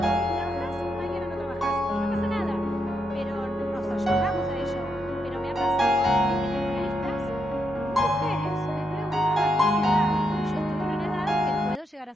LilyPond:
\new Staff \with { instrumentName = "Grand piano" } { \time 4/4 \key des \major \tempo 4 = 62 << { <f'' aes''>4. <aes'' des'''>2 r8 | <des'' ges''>4. <ges'' bes''>16 <f'' aes''>16 <ges'' bes''>2 | <aes'' c'''>4~ <aes'' c'''>16 <ges'' bes''>16 <f'' aes''>16 <aes'' c'''>16 <ges'' bes''>4. <f'' aes''>8 | } \\ { f,,16 f16 des'16 f'16 des''16 aes'16 des'16 aes16 f,,16 f16 des'16 f'16 des''16 aes'16 des'16 aes16 | ges,,16 f16 des'16 f'16 des'16 bes'16 des'16 bes16 des,16 f16 des'16 f'16 des'16 bes'16 des'16 bes16 | aes,,16 ees16 ges'16 ees'16 ges'16 aes'16 ges'16 aes16 ees,16 ees16 ges'16 ees'16 ges'16 aes'16 ges'16 aes16 | } >> }